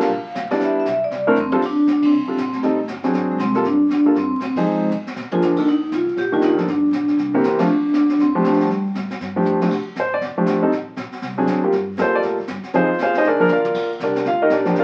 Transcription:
0.00 F1 F5, snare, ride
0.09 A#1, brush sweep
0.25 muted upright bass stroke
0.35 D2, snare, hi-hat pedal
0.43 A#1
0.50 G1 G3 B3 D4 E4 D5, snare
0.60 E2 E5, brush sweep, snare
0.80 E5
0.85 B1, snare, hi-hat pedal
1.04 D5
1.10 C2, brush sweep, snare
1.27 A3 C4 D4 E4 A#4
1.35 E2, floor tom, hi-hat pedal
1.40 C4
1.52 G3 C4 D4 F4 A4, floor tom
1.62 brush sweep, kick, snare, crash
1.66 D4
1.86 D2, snare, hi-hat pedal
1.92 D4
2.02 C4, kick, ride
2.11 C2, brush sweep
2.27 G3 D4 F4 A4, muted upright bass stroke
2.37 A#1, snare, hi-hat pedal
2.41 C4
2.53 A3, snare
2.62 A1 G3 C4 D#4 A4, brush sweep, snare
2.88 G1, snare, hi-hat pedal
3.03 F#3 C4 D4 G#4, snare
3.13 G#1, brush sweep, snare
3.32 G#3
3.38 C2 C4, snare, hi-hat pedal
3.54 G3 A#3 F4 A4, kick, snare
3.64 G2 D4, brush sweep, snare
3.89 F2 D4, snare, hi-hat pedal
4.06 G3 A#3 F4 A4
4.14 G2 C4, brush sweep, snare
4.40 A2, snare, hi-hat pedal
4.44 C4
4.56 F3 C4 D#4 G#4, kick, ride
4.60 G#3
4.65 F2, brush sweep
4.90 G#2, hi-hat pedal, mid tom
5.07 snare
5.16 A#2, snare
5.31 F3 A#3 D4 F4 G#4, floor tom
5.40 F2 D4, snare, hi-hat pedal
5.56 D#3 A#3 D4 A4, kick, crash
5.66 D#2 D#4, brush sweep, snare
5.91 C2 F4, snare, hi-hat pedal
6.07 kick
6.16 A#1 G4, brush sweep, snare
6.32 D#3 A#3 D4 F4 G4
6.41 A1 D#4, snare, hi-hat pedal
6.57 F3 A#3 D4 A4, snare
6.66 G1, brush sweep, snare
6.70 D4
6.91 A#1, snare, hi-hat pedal
7.08 snare
7.17 C2, brush sweep, snare
7.34 E3 A#3 C4 G4
7.42 E2 C4, snare, hi-hat pedal
7.59 F3 A3 D4 F4, snare, ride
7.69 brush sweep
7.83 muted upright bass stroke
7.93 D2 D4, snare, hi-hat pedal
8.09 snare
8.19 E2 C4, brush sweep, snare
8.35 F3 A3 D4 G4
8.44 D2 D4, snare, hi-hat pedal
8.53 snare
8.60 G3, snare
8.69 F2, brush sweep, snare
8.94 A2, snare, hi-hat pedal
9.10 snare
9.20 G2, brush sweep, snare
9.36 F3 A3 D4 G4
9.45 F2, hi-hat pedal
9.61 F3 A3 D4 G4, muted upright bass stroke, snare
9.70 F1, brush sweep, kick, snare, crash
9.86 muted upright bass stroke
9.96 A1, snare, hi-hat pedal
10.00 C5
10.14 D5
10.21 G1, brush sweep, snare
10.35 F3 A3 D4 G4, muted upright bass stroke
10.46 G#1, snare, hi-hat pedal
10.62 G3 C4 D#4 A4
10.71 A1, brush sweep, snare
10.96 A#1, snare, hi-hat pedal
11.12 muted upright bass stroke, snare
11.22 C2, brush sweep, snare
11.38 F#3 C4 D4 G#4
11.47 D2, snare, hi-hat pedal
11.63 G3 A#3 F4 G4
11.72 G2, brush sweep, snare
11.97 F2 G3 A#3 F4 A4, snare, hi-hat pedal
12.01 C5
12.13 D5, muted upright bass stroke
12.22 A2, brush sweep, snare
12.38 kick
12.48 G2, snare, hi-hat pedal
12.63 snare
12.73 F2 F3 C4 D#4 F4 G#4 C5, brush sweep, snare
12.99 D#2 F4 G#4 C5 F5, snare, hi-hat pedal
13.14 D#4 D#5, snare
13.18 G#4 C5
13.24 D2 D4 G#4 A#4 D5, brush sweep, snare
13.39 F3 A#3 D4 A#4, muted upright bass stroke
13.49 E2 D5, hi-hat pedal, mid tom
13.53 F4 A#4 F5
13.65 mid tom
13.74 D#2, brush sweep, kick, snare, crash
14.00 C2 D4 A#4 D5, snare, hi-hat pedal
14.04 G4
14.15 snare
14.24 D2 F4 F5, brush sweep, snare
14.42 D#4 G4 A#4 D#5
14.50 A#1 D4 G4 A#4 D5, snare, hi-hat pedal
14.65 F3 A#3 D4 G4, snare
14.75 G1 F5, brush sweep, snare
14.80 F4 A#4 D5

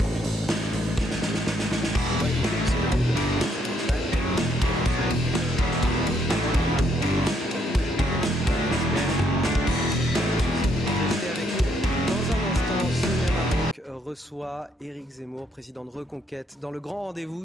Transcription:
0.00 A1, kick, open hi-hat
0.24 A1, open hi-hat
0.48 A1, snare, open hi-hat
0.72 A1, open hi-hat
0.97 A1, kick, snare
1.11 snare
1.22 A1, snare
1.34 snare
1.47 A1, snare
1.59 snare
1.71 A1, snare
1.83 snare
1.95 E1 E2 B2 E3, kick, crash
2.19 E1 E2 B2, ride
2.43 A1 A2 E3 A3, snare, ride
2.68 E1 E2 B2 E3, kick, ride
2.92 E1 E2 B2, kick, ride
3.15 G1 G2 D3 G3, ride
3.41 snare, ride
3.65 ride
3.78 snare
3.89 kick, ride
4.13 F#1 F#2 C#3 F#3, kick, ride
4.37 E1 E2 B2, snare, ride
4.62 E1 E2 B2 E3, kick, ride
4.86 B1 B2 F#3 B3, kick, ride
5.09 E1 E2 B2, ride
5.34 E1 E2 B2, snare, ride
5.58 E1 E2 B2 E3, kick, ride
5.71 snare
5.82 E1 E2 B2 E3, kick, ride
6.07 E1 E2 B2, ride
6.30 A1 A2 E3 A3, snare, ride
6.54 E1 E2 B2 E3, kick, ride
6.79 E1 E2 B2, kick, ride
7.02 G1 G2 D3 G3, ride
7.26 snare, ride
7.51 ride
7.75 kick, ride
7.99 F#1 F#2 C#3 F#3, kick, ride
8.22 E1 E2 B2, snare, ride
8.47 D2 D3 A3 D4, kick, snare, ride
8.71 E1 E2 B2 E3, snare
8.95 F#1 F#2 C#3 F#3, snare
9.08 snare
9.19 mid tom
9.43 D2 D3 A3 D4, snare
9.55 kick
9.67 E1 E2 B2 E3, kick, crash
9.91 E1 E2 B2, ride
10.15 A1 A2 E3 A3, snare, ride
10.39 E1 E2 B2 E3, kick, snare, ride
10.63 E1 E2 B2, kick, ride
10.87 G1 G2 D3 G3, ride
11.11 snare, ride
11.35 ride
11.48 snare
11.59 kick, ride
11.84 F#1 F#2 C#3 F#3, kick, ride
12.08 E1 E2 B2, snare, ride
12.32 E1 E2 B2 E3, kick, ride
12.55 B1 B2 F#3 B3, kick, ride
12.80 E1 E2 B2, ride
13.03 E1 E2 B2, snare, ride
13.28 E1 E2 B2 E3, kick, ride
13.51 E1 E2 B2 E3, kick, ride

